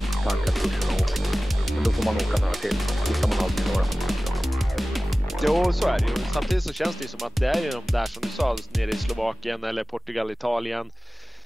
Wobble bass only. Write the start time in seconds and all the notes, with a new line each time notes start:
Already playing: G1
0.64 G1
0.99 G1
1.16 G1
1.51 G1
1.68 D2
2.19 G#1
2.71 G1
3.06 D2
3.23 G1
3.75 F1
3.92 F1
4.26 F1
4.44 C2
4.95 G1
5.30 F1
6.16 F1